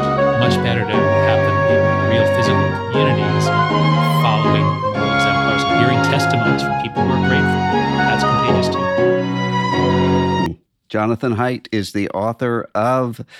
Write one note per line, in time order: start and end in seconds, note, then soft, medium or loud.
0.00 0.39 C#2 loud
0.00 0.38 A#3 medium
0.00 0.38 C#4 medium
0.00 0.38 F#4 loud
0.00 0.16 D#5 medium
0.00 0.95 F#5 medium
0.18 0.53 C#5 medium
0.42 0.64 F#1 loud
0.42 0.51 C#3 medium
0.42 0.51 F#3 medium
0.42 0.51 A#3 medium
0.42 0.64 A#3 medium
0.42 0.64 C#4 medium
0.42 0.51 C#4 medium
0.42 0.52 F#4 loud
0.42 0.64 F#4 medium
0.56 0.79 B4 medium
0.81 0.93 A#4 medium
0.92 1.65 G1 loud
0.92 1.02 C#3 medium
0.92 1.02 G3 medium
0.92 1.02 A#3 medium
0.92 1.65 C#4 medium
0.92 1.02 D#4 loud
0.92 1.65 D#4 medium
0.92 1.65 G4 loud
0.92 1.02 G4 loud
0.92 2.66 C#5 loud
0.92 1.44 A#5 loud
1.44 2.90 A#5 loud
1.68 2.40 G1 loud
1.68 1.77 C#3 medium
1.68 1.77 G3 medium
1.68 1.77 A#3 medium
1.68 2.40 C#4 medium
1.68 1.77 D#4 loud
1.68 2.40 D#4 medium
1.68 2.40 G4 medium
1.68 1.78 G4 medium
2.43 2.65 G1 loud
2.43 2.52 C#3 medium
2.43 2.52 G3 medium
2.43 2.52 A#3 medium
2.43 2.65 C#4 medium
2.43 2.53 D#4 medium
2.43 2.65 D#4 medium
2.43 2.65 G4 medium
2.43 2.53 G4 medium
2.71 2.96 A#4 medium
2.94 3.66 G#1 loud
2.94 3.03 D#3 medium
2.94 3.03 G#3 loud
2.94 3.03 C4 loud
2.94 3.66 C4 medium
2.94 3.03 D#4 loud
2.94 3.66 D#4 medium
2.94 3.03 G#4 loud
2.94 3.66 G#4 loud
2.94 3.08 C5 medium
2.94 4.95 C6 loud
3.09 3.14 G#5 medium
3.21 3.43 F#5 medium
3.46 3.57 F5 loud
3.59 3.70 F#5 medium
3.69 4.41 D#2 loud
3.69 3.78 D#3 medium
3.69 3.78 G#3 medium
3.69 3.78 C4 loud
3.69 4.41 C4 medium
3.69 4.41 D#4 medium
3.69 3.78 D#4 loud
3.69 3.78 G#4 loud
3.69 4.41 G#4 loud
3.84 3.89 G#5 medium
3.96 4.07 F5 loud
4.21 4.55 D#5 medium
4.44 4.65 G#1 loud
4.44 4.53 D#3 medium
4.44 4.53 G#3 medium
4.44 4.53 C4 medium
4.44 4.66 C4 medium
4.44 4.53 D#4 medium
4.44 4.66 D#4 medium
4.44 4.53 G#4 medium
4.44 4.66 G#4 medium
4.59 4.70 C#5 medium
4.83 4.88 C5 medium
4.94 5.66 C#2 loud
4.94 5.03 C#3 medium
4.94 5.03 F3 medium
4.94 5.03 G#3 medium
4.94 5.65 C#4 loud
4.94 5.03 C#4 medium
4.94 5.66 F4 medium
4.94 5.04 F4 medium
4.94 5.66 G#4 loud
4.94 6.67 F5 loud
4.94 5.44 C#6 loud
5.44 5.96 C#6 loud
5.69 6.41 G#1 loud
5.69 5.78 C#3 medium
5.69 5.78 F3 medium
5.69 5.78 G#3 medium
5.69 6.41 C#4 medium
5.69 5.79 C#4 medium
5.69 6.41 F4 medium
5.69 5.79 F4 medium
5.69 6.41 G#4 loud
5.94 6.21 A#5 loud
6.20 6.70 G#5 medium
6.44 6.66 C#2 loud
6.44 6.54 C#3 medium
6.44 6.54 F3 medium
6.44 6.54 G#3 medium
6.44 6.66 C#4 medium
6.44 6.54 C#4 medium
6.44 6.66 F4 medium
6.44 6.54 F4 loud
6.44 6.66 G#4 medium
6.71 6.82 G#5 medium
6.95 7.68 F#1 loud
6.95 7.05 F#3 medium
6.95 7.68 A#3 medium
6.95 7.05 A#3 medium
6.95 7.05 C#4 medium
6.95 7.68 F#4 medium
6.95 7.68 G#4 loud
6.95 7.05 G#4 loud
6.95 7.02 G#5 loud
6.95 8.99 A#5 loud
7.10 7.15 A#5 medium
7.23 7.74 F#5 loud
7.71 8.44 C#2 loud
7.71 7.81 F#3 medium
7.71 8.43 A#3 medium
7.71 7.81 A#3 medium
7.71 7.81 C#4 medium
7.71 8.44 F#4 medium
7.71 8.44 G#4 loud
7.71 7.81 G#4 medium
7.71 7.96 G#5 medium
7.98 8.24 F#5 loud
8.23 8.69 D#5 loud
8.46 8.69 F#1 loud
8.46 8.56 F#3 medium
8.46 8.56 A#3 medium
8.46 8.68 A#3 medium
8.46 8.56 C#4 medium
8.46 8.68 F#4 medium
8.46 8.56 G#4 medium
8.46 8.69 G#4 medium
8.74 9.20 C#5 medium
8.97 9.69 B1 loud
8.97 9.06 B2 medium
8.97 9.06 D#3 medium
8.97 9.69 C#4 medium
8.97 9.06 C#4 loud
8.97 9.69 D#4 medium
8.97 9.07 F#4 loud
8.97 9.69 B4 loud
8.97 10.00 B5 loud
9.72 10.45 F#1 loud
9.72 9.82 B2 medium
9.72 9.82 D#3 medium
9.72 10.44 C#4 loud
9.72 9.82 C#4 loud
9.72 10.44 D#4 medium
9.72 9.82 F#4 medium
9.72 10.44 B4 loud
9.98 10.46 A#5 loud